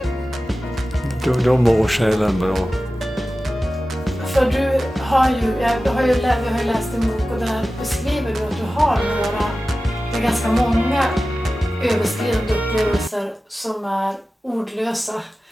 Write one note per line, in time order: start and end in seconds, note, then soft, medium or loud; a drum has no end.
0.00 1.80 D#3 medium
0.00 0.20 B3 medium
0.00 0.49 F4 medium
0.00 1.80 F5 medium
0.00 closed hi-hat medium
0.04 0.43 C#2 loud
0.04 0.74 C#3 medium
0.04 3.58 A#3 medium
0.04 1.81 B3 medium
0.04 0.21 F4 medium
0.04 0.21 A#4 medium
0.04 0.21 D#5 medium
0.04 kick medium
0.32 0.46 B3 medium
0.32 0.46 F4 medium
0.32 0.47 A#4 medium
0.32 0.47 D#5 medium
0.32 clap medium
0.32 closed hi-hat medium
0.49 0.74 A#1 medium
0.49 kick medium
0.49 snare loud
0.49 closed hi-hat medium
0.62 0.83 B3 medium
0.62 0.83 F4 medium
0.62 0.83 A#4 medium
0.62 0.83 D#5 medium
0.78 0.92 B1 medium
0.78 kick medium
0.78 clap medium
0.78 closed hi-hat medium
0.92 1.32 C#2 medium
0.92 1.09 B3 medium
0.92 1.09 F4 medium
0.92 1.10 A#4 medium
0.92 1.10 D#5 medium
0.92 kick loud
0.92 closed hi-hat medium
1.21 1.41 B3 medium
1.21 1.42 F4 medium
1.21 1.42 A#4 medium
1.21 1.42 F5 medium
1.21 clap medium
1.21 closed hi-hat medium
1.39 1.63 B1 medium
1.39 snare loud
1.39 closed hi-hat medium
1.66 1.81 D#2 medium
1.66 1.76 B3 medium
1.66 1.76 F4 medium
1.66 1.76 A#4 medium
1.66 1.77 D#5 medium
1.66 kick medium
1.66 snare soft
1.66 clap medium
1.66 closed hi-hat medium
1.83 2.28 F#1 loud
1.83 3.60 G#3 medium
1.83 1.99 A#3 medium
1.83 2.71 F4 medium
1.83 2.72 F#4 medium
1.83 2.00 F#4 medium
1.83 2.17 G#4 medium
1.83 2.00 G#4 medium
1.83 2.00 F5 medium
1.83 kick medium
1.83 closed hi-hat medium
2.11 2.25 A#3 medium
2.11 2.26 F#4 medium
2.11 2.26 G#4 medium
2.11 2.23 B4 medium
2.11 2.26 G#5 medium
2.11 snare soft
2.11 clap loud
2.11 closed hi-hat medium
2.22 2.71 A#4 medium
2.28 2.52 G#1 medium
2.28 kick medium
2.28 snare loud
2.28 closed hi-hat medium
2.42 2.62 A#3 medium
2.42 2.62 F#4 medium
2.42 2.62 G#4 medium
2.42 2.63 G#5 medium
2.56 2.70 F1 medium
2.56 kick medium
2.56 clap medium
2.56 closed hi-hat medium
2.72 3.11 A#1 loud
2.72 3.42 A#2 medium
2.72 3.61 D3 medium
2.72 2.88 A#3 medium
2.72 3.61 F4 medium
2.72 2.89 F4 medium
2.72 2.89 G#4 medium
2.72 2.85 A#4 medium
2.72 2.89 D5 medium
2.72 kick loud
2.72 closed hi-hat medium
3.00 3.20 A#3 medium
3.00 3.21 F4 medium
3.00 3.21 G#4 medium
3.00 3.47 D5 loud
3.00 3.21 D5 medium
3.00 clap medium
3.00 closed hi-hat medium
3.17 3.42 G#1 medium
3.17 snare medium
3.17 closed hi-hat medium
3.45 3.60 B1 medium
3.45 3.55 A#3 medium
3.45 3.55 F4 medium
3.45 3.55 G#4 medium
3.45 3.56 D5 medium
3.45 3.90 D#5 medium
3.45 kick medium
3.45 clap medium
3.45 closed hi-hat medium
3.61 4.00 D#2 loud
3.61 7.15 D#3 medium
3.61 4.31 D#3 medium
3.61 3.78 A#3 medium
3.61 5.39 A#3 medium
3.61 5.39 C#4 medium
3.61 3.78 D#4 medium
3.61 5.39 F#4 medium
3.61 3.78 F#4 medium
3.61 3.79 C#5 medium
3.61 kick medium
3.61 closed hi-hat medium
3.90 4.04 A#3 medium
3.90 4.04 D#4 medium
3.90 4.04 F#4 medium
3.90 4.05 A#4 medium
3.90 clap medium
3.90 closed hi-hat medium
4.07 4.31 F#2 medium
4.07 kick medium
4.07 snare medium
4.07 closed hi-hat medium
4.21 4.41 A#3 medium
4.21 4.41 D#4 medium
4.21 4.41 F#4 medium
4.21 4.42 C#5 medium
4.35 4.51 C#2 medium
4.35 kick medium
4.35 clap medium
4.35 closed hi-hat medium
4.51 4.89 D#2 loud
4.51 4.67 A#3 medium
4.51 4.68 D#4 medium
4.51 4.68 F#4 medium
4.51 4.68 G#4 medium
4.51 kick loud
4.51 closed hi-hat medium
4.80 5.00 A#3 medium
4.80 5.00 D#4 medium
4.80 5.00 F#4 medium
4.80 5.00 A#4 loud
4.80 clap medium
4.80 closed hi-hat medium
4.96 5.34 C#2 medium
4.96 snare medium
4.96 closed hi-hat medium
5.24 5.33 A#3 medium
5.24 5.34 D#4 medium
5.24 5.34 F#4 medium
5.24 5.35 C#5 medium
5.24 kick medium
5.24 clap medium
5.24 closed hi-hat medium
5.39 5.79 G#1 loud
5.39 6.10 G#2 medium
5.39 6.28 G#3 medium
5.39 5.57 G#3 medium
5.39 6.28 C4 medium
5.39 5.57 D#4 medium
5.39 5.80 F#4 medium
5.39 5.57 F#4 medium
5.39 8.04 G#4 medium
5.39 5.58 C5 medium
5.39 kick medium
5.39 closed hi-hat medium
5.69 5.83 G#3 medium
5.69 5.83 D#4 medium
5.69 5.83 F#4 medium
5.69 5.83 A#4 medium
5.69 snare soft
5.69 clap medium
5.69 closed hi-hat medium
5.78 6.29 G#4 loud
5.85 6.09 C2 medium
5.85 kick medium
5.85 snare medium
5.85 closed hi-hat medium
6.00 6.19 G#3 medium
6.00 6.20 D#4 medium
6.00 6.20 F#4 medium
6.00 6.20 D#5 medium
6.14 6.28 D#2 medium
6.14 kick medium
6.14 clap medium
6.14 closed hi-hat medium
6.29 6.68 C#2 loud
6.29 6.99 C#3 medium
6.29 7.17 B3 medium
6.29 6.46 B3 medium
6.29 7.17 C#4 medium
6.29 6.46 D#4 medium
6.29 6.46 F#4 medium
6.29 6.56 A#4 loud
6.29 6.47 C#5 medium
6.29 kick loud
6.29 closed hi-hat medium
6.58 6.78 B3 medium
6.58 6.78 D#4 medium
6.58 6.78 F#4 medium
6.58 6.73 G#4 medium
6.58 6.79 D#5 medium
6.58 clap medium
6.58 closed hi-hat medium
6.74 6.98 A#1 medium
6.74 7.22 F4 medium
6.74 snare medium
6.74 closed hi-hat medium
7.02 7.16 C2 medium
7.02 7.11 B3 medium
7.02 7.11 D#4 medium
7.02 7.12 F#4 medium
7.02 7.12 D#5 medium
7.02 kick medium
7.02 clap medium
7.02 closed hi-hat medium
7.18 7.64 C#2 loud
7.18 8.07 C#3 medium
7.18 7.88 C#3 medium
7.18 8.07 F#3 medium
7.18 7.34 A#3 medium
7.18 8.07 A#3 medium
7.18 7.35 C#4 medium
7.18 7.35 F#4 medium
7.18 7.64 F#4 medium
7.18 7.35 C#5 medium
7.18 kick medium
7.18 closed hi-hat medium
7.46 7.60 A#3 medium
7.46 7.61 C#4 medium
7.46 7.61 F#4 medium
7.46 7.61 C#5 medium
7.46 clap loud
7.46 closed hi-hat medium
7.63 7.87 A#1 medium
7.63 kick medium
7.63 snare loud
7.63 closed hi-hat medium
7.77 7.97 A#3 medium
7.77 7.97 C#4 medium
7.77 7.97 F#4 medium
7.77 7.98 C#5 medium
7.92 8.05 D#2 medium
7.92 kick medium
7.92 clap medium
7.92 closed hi-hat medium
8.07 8.45 C#2 medium
8.07 8.76 C#3 medium
8.07 8.95 D#3 medium
8.07 8.23 B3 medium
8.07 8.95 B3 medium
8.07 8.95 C#4 medium
8.07 8.23 D#4 medium
8.07 8.95 F4 medium
8.07 8.24 F4 medium
8.07 8.24 C#5 medium
8.07 kick loud
8.07 closed hi-hat medium
8.35 8.51 B5 medium
8.35 clap medium
8.35 closed hi-hat medium
8.51 8.89 F2 medium
8.51 8.79 G#5 medium
8.51 snare medium
8.51 closed hi-hat medium
8.79 9.22 D#5 medium
8.79 kick medium
8.79 snare soft
8.79 clap medium
8.79 closed hi-hat medium
8.95 9.33 F#1 loud
8.95 9.20 A#3 medium
8.95 9.20 C#4 medium
8.95 9.81 C#4 medium
8.95 9.20 F4 medium
8.95 9.81 F4 medium
8.95 9.20 F#4 medium
8.95 10.71 A#4 medium
8.95 9.24 A#4 loud
8.95 9.84 C#5 medium
8.95 9.21 C#5 medium
8.95 10.71 F5 medium
8.95 9.84 C#6 medium
8.95 kick medium
8.95 crash medium
9.24 9.34 A#4 medium
9.24 snare soft
9.24 clap loud
9.24 closed hi-hat medium
9.32 9.50 A#3 medium
9.32 9.50 C#4 medium
9.32 9.50 F4 medium
9.32 9.50 F#4 medium
9.32 9.51 A#4 medium
9.40 9.78 G#1 loud
9.40 9.68 G#4 loud
9.40 kick medium
9.40 snare loud
9.40 closed hi-hat loud
9.68 9.84 A#3 medium
9.68 9.85 C#4 medium
9.68 9.85 F4 medium
9.68 9.85 F#4 medium
9.68 9.85 A#4 medium
9.68 kick loud
9.68 clap loud
9.68 closed hi-hat medium
9.73 9.86 F#4 medium
9.84 10.30 A#1 medium
9.84 10.53 A#2 medium
9.84 10.29 G#3 medium
9.84 10.30 D4 medium
9.84 10.14 F4 medium
9.84 10.72 G#5 medium
9.84 10.72 D6 medium
9.84 kick loud
9.84 closed hi-hat medium
10.13 10.26 A#3 medium
10.13 10.26 D4 medium
10.13 10.26 F4 medium
10.13 10.27 G#4 medium
10.13 10.30 G#4 medium
10.13 10.27 D5 medium
10.13 clap loud
10.13 closed hi-hat medium
10.28 10.53 D2 medium
10.28 10.71 G#3 medium
10.28 10.71 D4 medium
10.28 10.73 F4 medium
10.28 snare loud
10.28 closed hi-hat medium
10.42 10.62 A#3 medium
10.42 10.62 D4 medium
10.42 10.63 F4 medium
10.42 10.63 G#4 medium
10.42 10.63 D5 medium
10.56 10.71 D2 medium
10.56 kick medium
10.56 clap loud
10.56 closed hi-hat medium
10.72 11.10 D#2 loud
10.72 11.41 D#3 medium
10.72 10.96 A#3 medium
10.72 11.00 A#3 medium
10.72 11.00 C#4 medium
10.72 10.97 D#4 medium
10.72 10.97 F4 medium
10.72 11.00 F4 loud
10.72 10.97 F#4 medium
10.72 12.48 C#5 medium
10.72 10.97 C#5 medium
10.72 12.48 F5 medium
10.72 12.47 F#5 medium
10.72 13.07 D#6 medium
10.72 kick loud
10.72 closed hi-hat medium
11.01 11.85 A#3 medium
11.01 11.60 C#4 medium
11.01 11.45 F#4 medium
11.01 snare soft
11.01 clap loud
11.01 closed hi-hat medium
11.08 11.26 A#3 medium
11.08 11.26 D#4 medium
11.08 11.27 F4 medium
11.08 11.27 F#4 medium
11.08 11.27 C#5 medium
11.17 11.54 C#2 loud
11.17 kick medium
11.17 snare loud
11.17 closed hi-hat loud
11.44 11.64 A#3 medium
11.44 11.64 D#4 medium
11.44 11.64 F4 medium
11.44 11.65 F#4 medium
11.44 11.61 G#4 medium
11.44 11.65 C#5 medium
11.44 kick loud
11.44 clap loud
11.44 closed hi-hat medium
11.60 11.85 F2 loud
11.60 12.45 C#4 medium
11.60 12.45 F#4 medium
11.60 12.33 A#4 loud
11.60 kick loud
11.60 closed hi-hat medium
11.88 12.03 F#2 medium
11.88 12.02 A#3 medium
11.88 12.02 D#4 medium
11.88 12.02 F4 medium
11.88 12.03 F#4 medium
11.88 12.03 A#4 medium
11.88 clap loud
11.88 closed hi-hat medium
12.04 12.30 G#2 medium
12.04 snare loud
12.04 closed hi-hat medium
12.18 12.38 A#3 medium
12.18 12.39 D#4 medium
12.18 12.39 F4 medium
12.18 12.39 F#4 medium
12.18 12.39 G#4 loud
12.33 12.47 A#1 medium
12.33 kick medium
12.33 clap medium
12.33 closed hi-hat medium
12.48 12.87 B1 loud
12.48 13.07 B2 medium
12.48 13.07 B3 medium
12.48 12.73 B3 medium
12.48 12.73 D#4 medium
12.48 13.07 D#4 medium
12.48 13.07 F#4 medium
12.48 12.73 F#4 medium
12.48 12.73 A#4 medium
12.48 12.91 A#4 loud
12.48 12.74 D#5 medium
12.48 13.07 F#5 medium
12.48 13.07 A#5 medium
12.48 kick medium
12.48 closed hi-hat medium
12.78 clap loud
12.78 closed hi-hat medium
12.85 13.03 B3 medium
12.85 13.03 D#4 medium
12.85 13.03 F#4 medium
12.85 13.03 A#4 medium
12.85 13.04 D#5 medium
12.93 13.07 D#2 loud
12.93 13.07 G#4 loud
12.93 kick medium
12.93 snare loud
12.93 closed hi-hat loud